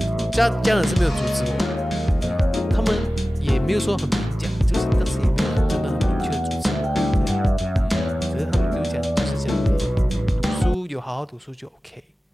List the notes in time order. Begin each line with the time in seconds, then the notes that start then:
Already playing: E5
0.00 A1, closed hi-hat, low conga, shaker
0.18 closed hi-hat, high conga, shaker
0.33 B1, closed hi-hat, shaker
0.51 shaker
0.63 snare, closed hi-hat, low conga, shaker
0.82 snare, shaker
0.96 C#2 F5, kick, closed hi-hat, crash, shaker
1.14 D#5, high conga, shaker
1.27 closed hi-hat, high conga, shaker
1.45 closed hi-hat, shaker
1.58 G#3 A#3 D#4 F4 C#5, snare, closed hi-hat, shaker
1.77 F5, shaker
1.91 open hi-hat, low conga, shaker
2.08 kick, shaker
2.21 F2 D#5, closed hi-hat, shaker
2.39 C#5, kick, shaker
2.53 G#3 A#3 D#4 F4, closed hi-hat, shaker
2.71 kick, high conga, shaker
2.85 D#1 A#4, snare, closed hi-hat, shaker
3.04 shaker
3.17 closed hi-hat, low conga, shaker
3.36 shaker
3.47 F#1 A3 C4 E4 F#4, kick, closed hi-hat, shaker
3.68 high conga, shaker
3.80 closed hi-hat, high conga, shaker
3.99 closed hi-hat, shaker
4.12 A1, snare, closed hi-hat, shaker
4.31 shaker
4.43 open hi-hat, low conga, shaker
4.61 kick, shaker
4.74 B1 A3 C4 D#4 F#4, closed hi-hat, shaker
4.92 kick, shaker
5.06 C2, closed hi-hat, shaker
5.23 kick, high conga, shaker
5.38 D#2 A4 C5, snare, closed hi-hat, shaker
5.57 F#4 A4, kick, shaker
5.70 D#4 F#4, closed hi-hat, low conga, shaker
5.88 C4 D#4, shaker
6.00 E2 G3 A3 D4 F#4 G5, kick, closed hi-hat, shaker
6.20 F#5, high conga, shaker
6.32 closed hi-hat, high conga, shaker
6.51 closed hi-hat, shaker
6.64 D2 E5, snare, closed hi-hat, shaker
6.84 G5, shaker
6.95 F#3 A3 D4 E4, open hi-hat, low conga, shaker
7.01 G3
7.14 kick, shaker
7.27 G2 F#5, closed hi-hat, shaker
7.45 E5, kick, shaker
7.58 F#2, closed hi-hat, shaker
7.76 kick, high conga, shaker
7.90 E2 C#5, snare, closed hi-hat, shaker
8.09 shaker
8.21 closed hi-hat, low conga, shaker
8.39 shaker
8.53 E2 G3 A3 D4 F#4 E5, kick, closed hi-hat, shaker
8.72 D5, high conga, shaker
8.85 closed hi-hat, high conga, shaker
9.03 closed hi-hat, shaker
9.17 C#2 C#5, snare, closed hi-hat, shaker
9.35 shaker
9.48 G3 A3 D4 E4, open hi-hat, low conga, shaker
9.66 B4, kick, shaker
9.78 B1, closed hi-hat, shaker
9.97 kick, shaker
10.10 A1, closed hi-hat, low conga, shaker
10.28 kick, closed hi-hat, high conga, shaker
10.43 D2 G5, snare, closed hi-hat, shaker
10.61 F#5, kick, shaker